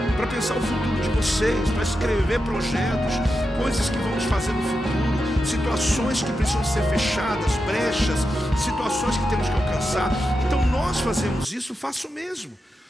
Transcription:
Already playing: G#4
0.08 G#1 G#2 D#3 F#4, kick, closed hi-hat
0.30 G#4
0.42 F4 F#4 A#4 C5, closed hi-hat
0.47 F#4
0.61 F#1 G#2 F3 D#4, snare, closed hi-hat
0.82 D#4
0.96 G#2 D#3 F4 F#4 A#4 C5, closed hi-hat
1.14 F1 G#2 F#3, kick, closed hi-hat
1.48 F4 F#4 A#4 C5, closed hi-hat
1.66 E1 G#2 F3, kick, snare, closed hi-hat
2.00 G#2 D#3 F4 F#4 A#4 D#5, closed hi-hat
2.19 D#1 D#2 A#2, kick, closed hi-hat
2.53 F4 G4 C5 C#5, closed hi-hat
2.72 F1 D#2 C3 F#5, snare, closed hi-hat
2.92 D#5
3.06 D#2 A#2 F4 G4 C5 C#5 F#5, closed hi-hat
3.24 G1 D#2 C#3 D#5, kick, closed hi-hat
3.44 C#5
3.57 F4 G4 A#4 C5 C#5, closed hi-hat
3.76 G#1 D#2 C3, kick, closed hi-hat
3.80 C#5, snare
3.99 A#4
4.10 D#2 A#2 F4 G4 C5 C#5, closed hi-hat
4.16 F#4
4.29 A#1 D#2 A#2, kick, closed hi-hat
4.33 F#4
4.49 F#4
4.64 F4 G4 C5 C#5, muted upright bass stroke, closed hi-hat
4.69 F#4
4.82 C2 D#2 C3 D#4, snare, closed hi-hat
5.04 D#4
5.17 D#2 A#2 F4 G4 C5 C#5, muted upright bass stroke, closed hi-hat
5.34 C#2 D#2 C#3, kick, closed hi-hat
5.69 F4 G4 C5 D#5, closed hi-hat
5.87 A#1 D#2 C3, kick, snare, closed hi-hat
6.21 D#2 A#2 F4 G4 C5 C#5, closed hi-hat
6.40 C2 G#2 D#3, kick, closed hi-hat
6.45 G#5
6.61 F5
6.75 F4 F#4 A#4 C5, closed hi-hat
6.80 D#5
6.94 G#1 G#2 F3 C5, snare, closed hi-hat
7.16 A#4
7.27 G#2 D#3 F4 F#4 A#4 D#5, closed hi-hat
7.35 A4
7.47 A#1 G#2 F#3 G#4, kick, snare, closed hi-hat
7.68 D#4
7.80 F4 F#4 A#4 D#5, closed hi-hat
7.99 C2 G#2 F3, kick, snare, closed hi-hat
8.33 G#2 D#3 F4 F#4 A#4 D#5, closed hi-hat
8.52 G#1 G#2 D#3 A#5, kick, closed hi-hat
8.70 A5
8.85 F4 F#4 A#4 C5 G#5, closed hi-hat
9.04 F#1 G#2 F3 A#5, snare, closed hi-hat
9.23 G#5
9.37 G#2 D#3 F4 F#4 A#4 D#5 F#5, closed hi-hat
9.57 F1 G#2 F#3 D#5, kick, closed hi-hat
9.78 F#5
9.91 F4 F#4 A#4 C5 F#5, closed hi-hat
10.10 C2 G#2 F3, kick, snare, closed hi-hat
10.43 G#2 D#3 F4 F#4 A#4 C5, closed hi-hat
10.61 D#1 D#2 A#2, kick, closed hi-hat
10.95 F4 G4 C5 C#5, closed hi-hat
11.15 F1 D#2 C3, snare, closed hi-hat

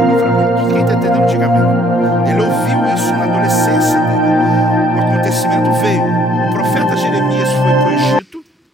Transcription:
Already playing: A#2 F3 C4 A#4 F5
0.93 G5
1.14 D#4
1.25 A5
5.67 C3 C5 C6
5.83 G3
6.01 D4
7.12 E5

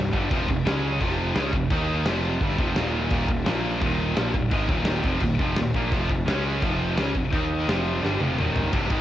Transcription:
Already playing: C1 C2 G2
0.13 G1 G2 D3 G3, kick
0.31 F1 F2 C3 F3, kick, crash
0.48 F1 F2 C3, kick
0.65 C#2 C#3 G#3 C#4, snare, crash
1.00 F1 F2 C3 F3, kick, crash
1.10 snare
1.35 C#2 C#3 G#3 C#4, snare, crash
1.53 F1 F2 C3, kick
1.70 D#2 D#3 A#3 D#4, kick, crash
2.05 F1 F2 C3 F3, snare, crash
2.41 G1 G2 D3 G3, kick, crash
2.50 snare
2.58 F1 F2 C3 F3, kick
2.76 D#1 D#2 A#2 D#3, snare, crash
3.10 D#1 D#2 A#2 D#3, kick, crash
3.28 D#1 D#2 A#2, kick
3.46 A#1 A#2 F3 A#3, snare, crash
3.81 D#1 D#2 A#2 D#3, kick, crash
3.90 snare
4.16 A#1 A#2 F3 A#3, snare, crash
4.34 D#1 D#2 A#2, kick
4.51 G#1 G#2 D#3 G#3, kick, crash
4.68 D#1 D#2 A#2 D#3, kick
4.85 snare, crash
5.04 F1 F2 C3 F3, kick
5.20 D#1 D#2 A#2, kick, crash
5.39 F1 F2 C3 F3, kick
5.56 D#1 D#2 A#2, snare, crash
5.74 A#1 A#2 F3 A#3, kick
5.91 F1 F2 C3 F3, kick, crash
6.09 F1 F2 C3, kick
6.27 C#2 C#3 G#3 C#4, snare, crash
6.62 F1 F2 C3 F3, kick, crash
6.97 C#2 C#3 G#3 C#4, snare, crash
7.15 F1 F2 C3, kick
7.32 D#2 D#3 A#3 D#4, kick, crash
7.69 F1 F2 C3 F3, snare, crash
8.03 G1 G2 D3 G3, snare
8.20 F1 F2 C3 F3, high tom
8.38 D#1 D#2 A#2 D#3, mid tom
8.56 floor tom
8.73 C1 C2 G2 C3, kick, ride
8.90 G#1 G#2 D#3 G#3, kick, ride

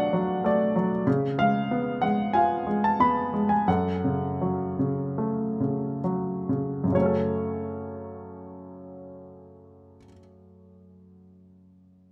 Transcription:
Already playing: B2 F#3 A3 D4 D5 F5 F#5
0.13 F#3
0.44 A3 D5
0.76 F#3
1.07 C#3
1.38 G#3 F5
1.71 B3
2.02 G#3 F#5
2.33 F4 F5 G#5
2.67 G#3
2.84 A5
3.00 B3 B5
3.34 G#3
3.49 G#5
3.68 F#2 A4 F#5
4.04 C#3
4.41 F#3
4.79 C#3
5.18 A3
5.60 C#3
6.04 F#3
6.49 C#3
6.84 F#2
6.88 C#3
6.92 F#3 C#5
6.97 A3
7.01 C#4
7.06 A4

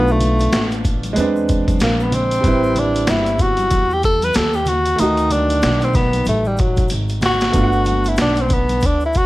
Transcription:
Already playing: B1 A3 B3 D4 F4
0.08 shaker
0.12 A3
0.20 closed hi-hat, high conga, low conga, shaker
0.39 closed hi-hat, shaker
0.52 A1, snare, closed hi-hat, shaker
0.71 closed hi-hat, shaker
0.84 kick, closed hi-hat, low conga, shaker
1.03 closed hi-hat, high conga, shaker
1.13 E2 G#3 B4, closed hi-hat, high conga, shaker
1.18 C4 D4
1.36 shaker
1.48 kick, closed hi-hat, shaker
1.68 kick, closed hi-hat, high conga, shaker
1.80 A#1 A#3, snare, closed hi-hat, shaker
2.00 B3, shaker
2.12 C4, closed hi-hat, low conga, shaker
2.31 closed hi-hat, shaker
2.41 A1 G3 B4, kick, closed hi-hat, shaker
2.45 C4 E4
2.63 shaker
2.75 D4, closed hi-hat, high conga, low conga, shaker
2.94 closed hi-hat, shaker
3.07 G1 E4, snare, closed hi-hat, shaker
3.26 closed hi-hat, shaker
3.38 F#4, kick, closed hi-hat, low conga, shaker
3.57 closed hi-hat, high conga, shaker
3.71 E2, kick, closed hi-hat, high conga, shaker
3.90 G4, shaker
4.02 A4, kick, closed hi-hat, shaker
4.22 B4, closed hi-hat, high conga, shaker
4.33 D#2 A4, snare, closed hi-hat, shaker
4.53 G4, shaker
4.66 F#4, closed hi-hat, low conga, shaker
4.86 closed hi-hat, shaker
4.96 D2 D#3 A3 D#4, closed hi-hat, shaker
5.02 F#4
5.17 closed hi-hat, shaker
5.30 D4, closed hi-hat, high conga, low conga, shaker
5.49 closed hi-hat, shaker
5.62 B1, snare, closed hi-hat, shaker
5.81 C4, closed hi-hat, shaker
5.94 B3, kick, snare, closed hi-hat, low conga, shaker
6.13 closed hi-hat, high conga, shaker
6.25 A1 A3, closed hi-hat, high conga, shaker
6.45 G3, shaker
6.57 F#3, kick, closed hi-hat, shaker
6.76 kick, closed hi-hat, high conga, shaker
6.88 G#1, closed hi-hat, shaker
7.08 closed hi-hat, shaker
7.21 snare, closed hi-hat, low conga, shaker
7.25 F#4
7.40 snare, closed hi-hat, shaker
7.50 A3 B3, kick, closed hi-hat, shaker
7.55 G1 D4 F4
7.63 F#5
7.72 shaker
7.85 closed hi-hat, high conga, low conga, shaker
8.04 closed hi-hat, shaker
8.09 E4
8.16 B1, snare, closed hi-hat, shaker
8.22 D4
8.36 closed hi-hat, shaker
8.41 C4
8.48 kick, closed hi-hat, low conga, shaker
8.54 B3
8.69 closed hi-hat, high conga, shaker
8.80 D2, kick, closed hi-hat, high conga, shaker
8.86 D4
9.00 shaker
9.06 E4
9.13 kick, closed hi-hat, shaker
9.17 F#4

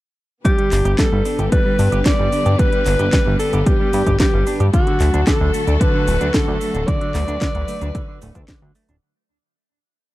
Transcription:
0.45 D3 G3 B3 G4 B4, kick, closed hi-hat, cabasa
0.58 G3, closed hi-hat
0.72 G1 D4, clap, open hi-hat, cabasa
0.85 G1 G4, closed hi-hat, cabasa
0.99 G3 A4, kick, snare, clap, closed hi-hat, cabasa
1.12 G1 G3
1.25 D4, open hi-hat, cabasa
1.39 G1 G4, closed hi-hat, cabasa
1.52 G3 B4, kick, closed hi-hat, cabasa
1.66 G3
1.79 G2 D4, open hi-hat, cabasa
1.92 G1 G4, closed hi-hat, cabasa
2.06 G3 D5, kick, snare, clap, closed hi-hat, cabasa
2.19 G1 G3
2.32 D4, open hi-hat, cabasa
2.46 G2 G4, closed hi-hat, cabasa
2.59 G3 B4, kick, closed hi-hat, cabasa
2.73 G3, closed hi-hat
2.86 G1 D4, clap, open hi-hat, cabasa
2.99 G1 G4, closed hi-hat, cabasa
3.13 G3, kick, snare, clap, closed hi-hat, cabasa
3.26 G1 G3
3.39 D4 A4, open hi-hat, cabasa
3.53 G1 G4, closed hi-hat, cabasa
3.66 G3 G4, kick, closed hi-hat, cabasa
3.80 G3
3.93 G2 D4, open hi-hat, cabasa
4.06 G1 G4, kick, closed hi-hat, cabasa
4.20 G3 G4, kick, snare, clap, closed hi-hat, cabasa
4.33 G1 G3
4.47 D4, open hi-hat, cabasa
4.60 G2 G4, closed hi-hat, cabasa
4.73 D3 F#3 A3 F#4 A4, kick, closed hi-hat, cabasa
4.87 D3, closed hi-hat
5.00 D2 A3, clap, open hi-hat, cabasa
5.14 D2 D4, closed hi-hat, cabasa
5.27 D3 A4, kick, snare, clap, closed hi-hat, cabasa
5.41 D2 D3
5.54 A3, open hi-hat, cabasa
5.67 D2 D4, closed hi-hat, cabasa
5.80 D3 B4, kick, closed hi-hat, cabasa
5.94 D3
6.07 D1 A3, open hi-hat, cabasa
6.21 D2 D4, closed hi-hat, cabasa
6.34 D3 A4, kick, snare, clap, closed hi-hat, cabasa
6.48 D2 D3
6.61 A3, open hi-hat, cabasa
6.74 D1 D4, closed hi-hat, cabasa
6.88 D3 B4 D5, kick, closed hi-hat, cabasa
7.01 D3, closed hi-hat
7.15 D2 A3, clap, open hi-hat, cabasa
7.28 D2 D4, closed hi-hat, cabasa
7.41 D3, kick, snare, clap, closed hi-hat, cabasa
7.55 D2 D3, closed hi-hat
7.68 A3, open hi-hat, cabasa
7.82 D2 D4, closed hi-hat, cabasa
7.95 D3, kick, closed hi-hat, cabasa
8.08 D3
8.22 D1 A3, open hi-hat, cabasa
8.35 D2 D4, kick, closed hi-hat, cabasa
8.48 D3, kick, snare, clap, closed hi-hat, cabasa
8.62 D2 D3
8.75 A3, open hi-hat, cabasa
8.89 D1 D4, closed hi-hat, cabasa

